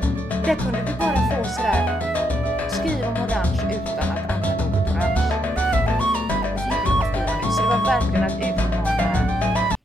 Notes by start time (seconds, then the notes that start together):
Already playing: A4 C#5 D5
0.01 D2 A2 F#3 A3 C#4, pandeiro, maracas, surdo
0.15 A4 C#5 D5, pandeiro, maracas
0.29 F#3 A3 C#4 F#4 A4 C#5 D5, pandeiro, tamborim, maracas
0.43 A4 C#5 D5, pandeiro, tamborim, maracas, surdo
0.58 B1 B2 F#3 A3 D#4 A4 B4 D#5, pandeiro, maracas, surdo
0.73 A4 B4 D#5, pandeiro, tamborim, maracas
0.87 muted cavaquinho stroke, pandeiro, tamborim, maracas
0.99 B1 F#3 A3 D#4 A4 B4 D#5 G#5, pandeiro, maracas, surdo
1.15 D#2 F#2 D#4 A4 B4 D#5 A5, pandeiro, maracas, surdo
1.30 A4 B4 C#5 D#5, pandeiro, tamborim, maracas
1.43 F#3 A3 D#4 F#5, pandeiro, maracas
1.56 A4 B4 D#5 A5, pandeiro, maracas, surdo
1.72 E2 E3 B3 D4 G#4 B4 E5 G#5, pandeiro, tamborim, maracas, surdo
1.87 F#5, pandeiro, tamborim, maracas
2.01 B3 D4 G#4 E5, muted cavaquinho stroke, pandeiro
2.14 G#4 B4 D#5 E5, pandeiro, tamborim, maracas, surdo
2.30 A#1 D5, pandeiro, maracas, surdo
2.43 B3 D4 G#4 B4 E5, pandeiro, maracas
2.58 D4 G#4 B4 E5, pandeiro, tamborim
2.70 G3 C#4 E4 G#4 B4 E5, pandeiro, tamborim, maracas, surdo
2.86 A1 A2 G4 A4 C#5 E5, pandeiro, maracas, surdo
3.01 A4 C#5 E5, pandeiro, tamborim, maracas
3.15 G3 C#4 E4, muted cavaquinho stroke, pandeiro, tamborim
3.28 A1 A4 C#5 E5, pandeiro, maracas, surdo
3.44 E2 E3 G4 A4 C#5 E5, pandeiro, maracas, surdo
3.58 G3 C#4 E4 A4 C#5 E5, pandeiro, tamborim, maracas
3.72 pandeiro, maracas
3.86 A4 C#5 E5, pandeiro, maracas, surdo
4.01 E2 A2 G3 C#4 E4 G4 A4 C#5 E5, pandeiro, tamborim, maracas, surdo
4.16 pandeiro, tamborim, maracas
4.29 G2, muted cavaquinho stroke, pandeiro, tamborim
4.42 G3 C#4 E4 A4 C#5 E5, surdo, pandeiro, maracas
4.58 F#2 E3, pandeiro, maracas, surdo
4.72 A4 C#5 E5, surdo, pandeiro, maracas
4.86 E2 G3 C#4 E4 G4 A4 C#5 E5, pandeiro, surdo
5.00 A4 C#5 E5 F5, pandeiro, maracas, surdo
5.15 D2 D3 A3 B3 F#4 A4 B4 D5 F#5, pandeiro, maracas, surdo
5.30 A4 B4 D5, pandeiro, tamborim, maracas
5.43 A3 B3 F#4 D5, muted cavaquinho stroke, pandeiro, tamborim
5.56 D2 A4 B4 D5 F#5, pandeiro, maracas, surdo
5.71 A1 A2 F#4 A4 B4 D5 E5, pandeiro, maracas, surdo
5.87 A3 B3 F#4 A4 B4 D5 A5, pandeiro, tamborim, maracas
6.00 C#6, pandeiro, maracas
6.13 A4 B4 D5 A#5, pandeiro, maracas, surdo
6.28 G1 G3 D4 E4 G4 B4 D5 B5, pandeiro, tamborim, maracas, surdo
6.43 D5, pandeiro, tamborim, maracas
6.56 G5, muted cavaquinho stroke, pandeiro, maracas
6.70 D4 E4 G4 B4 D5 B5, pandeiro, tamborim, maracas, surdo
6.86 G1 D3 C#6, pandeiro, maracas, surdo
7.00 G4 B4 D5 E5, pandeiro, maracas
7.13 D4 E4 G4 B4 D5 G5, pandeiro, tamborim
7.26 G4 B4 D5 B5, pandeiro, tamborim, maracas, surdo
7.42 A1 A2 G3 C#4 E4 G4 A4 C#5 E5 C#6, pandeiro, maracas, surdo
7.57 A4 C#5 E5, pandeiro, tamborim, maracas
7.70 G3 C#4 E4, muted cavaquinho stroke, pandeiro, tamborim
7.83 A1 A4 C#5 E5, pandeiro, maracas, surdo
7.99 E2 E3 G3 C#4 E4 G4 A4 C#5 E5, pandeiro, maracas, surdo
8.13 G3 C#4 E4 A4 C#5 E5, pandeiro, tamborim, maracas
8.29 pandeiro, maracas
8.40 F#3 C4 D4 A4 C#5 E5, pandeiro, maracas, surdo
8.56 A1 A2 F#4 A4 C5 D5, pandeiro, tamborim, maracas, surdo
8.72 pandeiro, tamborim, maracas
8.84 G5, muted cavaquinho stroke, pandeiro, maracas
8.97 F#3 C4 D4 A4 C5 D5 F5, pandeiro, tamborim, maracas, surdo
9.14 A1 A2 F#5, pandeiro, maracas, surdo
9.28 A4 C5 D5 G5, pandeiro, maracas
9.41 F#3 C4 D4 F#4 A4 C5 D5 G#5, pandeiro, tamborim, maracas
9.55 A4 C5 D5 B5, pandeiro, tamborim, maracas, surdo
9.70 B1 B2 F#3 A3 D#4 A4 B4 A5, pandeiro, maracas, surdo